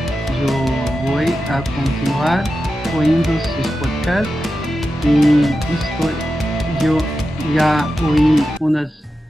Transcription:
0.07 A1 A2 E3 A3, kick, ride
0.12 E5
0.27 E1 E2 B2 E3, kick, ride
0.32 D5
0.48 E1 E2 B2 E5, snare, ride
0.67 D2 D3 A3 D4 E5, kick, ride
0.87 E1 E2 B2, kick, ride
1.06 E1 E2 B2 E3, ride
1.26 G1 G2 D3 G3, snare, ride
1.46 E1 E2 B2, ride
1.66 E1 E2 B2 E3, kick, ride
1.86 A1 A2 E3 A3, kick, ride
2.05 B1 B2 F#3 B3 A5, snare, ride
2.27 E1 E2 B2 G5, ride
2.45 E1 E2 B2 E3, kick, ride
2.50 A5
2.64 B1 B2, kick, ride
2.69 F#3 B3 G5
2.84 E1 E2 B2 E5, snare, ride
2.88 E3
3.05 D5, ride
3.24 A1 A2 E3 A3 E5, kick, ride
3.44 E1 E2 B2 E3 D5, kick, ride
3.64 E1 E2 B2 B4, snare, ride
3.84 D2 D3 A3 D4 A4, kick, ride
4.03 E1 E2 B2 B4, kick, ride
4.23 E1 E2 B2 E3 A4, ride
4.42 G1 G2 D3 G3 G4, snare, ride
4.63 E1 E2 B2 E4, ride
4.82 E1 E2 B2 E3, kick, ride
5.00 A1 A2 E3 A3, kick, ride
5.04 A2 E3 E5
5.15 G5
5.20 B1 B2 F#3 B3, snare, ride
5.24 E5
5.33 B4
5.41 E1 E2 B2 E5, snare
5.52 G5
5.61 E1 E2 B2 E3 E5, kick, ride, crash
5.72 B4
5.81 B1 B2 F#3 B3 E5, kick, ride
5.91 G5
6.00 E1 E2 B2 E3 E5, snare, ride
6.10 B4
6.19 E5, ride
6.39 A1 A2 E3 A3, kick, ride
6.59 E1 E2 B2 E3, kick, ride
6.80 E1 E2 B2, snare, ride
6.99 D2 D3 A3 D4, kick, ride
7.19 E1 E2 B2, kick, ride
7.39 E1 E2 B2 E3, ride
7.58 G1 G2 D3 G3, snare, ride
7.78 E1 E2 B2 D6, ride
7.97 E1 E2 B2 E3 D6, kick, ride
8.09 B5
8.17 A1 A2 E3 A3 A5, kick, ride
8.30 B5
8.36 B1 B2 F#3 B3, snare, ride
8.41 A5
8.49 G5

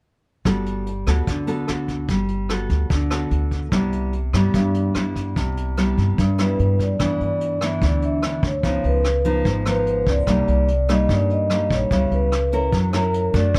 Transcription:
0.45 G1 G3 B3 F#4 A4, kick, cross-stick, closed hi-hat
0.66 closed hi-hat
0.86 closed hi-hat
1.07 D2 B3 F#4 A4, kick, cross-stick, closed hi-hat
1.27 D2 D3, kick, closed hi-hat
1.47 B3 F#4 A4, closed hi-hat
1.68 D2 B3 F#4 A4, cross-stick, closed hi-hat
1.88 kick, closed hi-hat
2.08 G1 G3, kick, closed hi-hat
2.28 closed hi-hat
2.49 B3 F#4 A4, cross-stick, closed hi-hat
2.69 D2, kick, closed hi-hat
2.90 D2 D3, kick, closed hi-hat
3.10 B3 F#4 A4, cross-stick, closed hi-hat
3.31 D2, closed hi-hat
3.51 kick, closed hi-hat
3.72 C2 C3 G3 B3 E4, kick, cross-stick, closed hi-hat
3.92 closed hi-hat
4.13 closed hi-hat
4.33 G2 G3 B3 E4, kick, cross-stick, closed hi-hat
4.54 G2, kick, closed hi-hat
4.74 closed hi-hat
4.95 G3 B3 E4, cross-stick, closed hi-hat
5.16 kick, closed hi-hat
5.36 C2 C3, kick, closed hi-hat
5.57 closed hi-hat
5.77 G3 B3 E4, cross-stick, closed hi-hat
5.98 G2, kick, closed hi-hat
6.18 G2, kick, closed hi-hat
6.38 G3 B3 E4 B4, cross-stick, closed hi-hat
6.59 G2, closed hi-hat
6.79 D5, kick, closed hi-hat
6.99 G2 E3 B3 D4, kick, cross-stick, closed hi-hat
7.21 G2 D5, closed hi-hat
7.41 closed hi-hat
7.61 E3 B3 D4 E5, cross-stick, closed hi-hat
7.81 D2 D3 D5, kick, closed hi-hat
8.02 E5, closed hi-hat
8.22 E3 B3 D4, cross-stick, closed hi-hat
8.43 D2 C#5, kick, closed hi-hat
8.63 C#2 C#3 F3 B3 D#4, kick, closed hi-hat
8.84 C#2 B4, closed hi-hat
9.04 cross-stick, closed hi-hat
9.25 F3 B3 D#4, closed hi-hat
9.45 G#1 G#2, kick, closed hi-hat
9.66 F3 B3 D#4 B4, cross-stick, closed hi-hat
9.86 closed hi-hat
10.06 C#2 D5, kick, closed hi-hat
10.27 C2 C3 G3 A#3 D#4, kick, cross-stick, closed hi-hat
10.48 C2 D5, closed hi-hat
10.68 closed hi-hat
10.89 G3 A#3 D#4 D#5, cross-stick, closed hi-hat
11.09 G2 D5, kick, closed hi-hat
11.30 D#5, closed hi-hat
11.50 G3 A#3 D#4, cross-stick, closed hi-hat
11.70 A#1 C#5, kick, closed hi-hat
11.91 C#2 C#3 G3 B3 E4, kick, closed hi-hat
12.11 C#2 B4, closed hi-hat
12.32 cross-stick, closed hi-hat
12.52 C#4 E4 A#4, closed hi-hat
12.72 F#2 F#3, kick, closed hi-hat
12.93 C#4 E4 A#4, cross-stick, closed hi-hat
13.14 closed hi-hat
13.34 F#2 A3 D4 F#4 D5, kick, closed hi-hat
13.54 B1 B2, kick, cross-stick, closed hi-hat

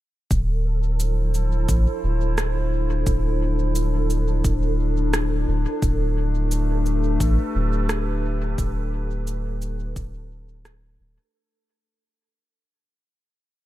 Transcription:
0.31 D1 F3 A4, kick, shaker
0.53 E4 C5
0.65 D4
1.00 shaker
1.34 shaker
1.69 A1, kick, shaker
2.03 D1
2.38 cross-stick, shaker
3.07 D1, kick, shaker
3.75 shaker
4.10 shaker
4.45 D1, kick, shaker
5.14 cross-stick, shaker
5.48 D1
5.82 D1 A3, kick, shaker
6.14 G4
6.38 B4
6.51 shaker
6.86 shaker
7.20 A1, kick, shaker
7.55 D1
7.89 cross-stick, shaker
8.58 D1, kick, shaker
9.27 shaker
9.62 shaker
9.96 D1, kick, shaker
10.65 cross-stick, shaker
11.00 D1

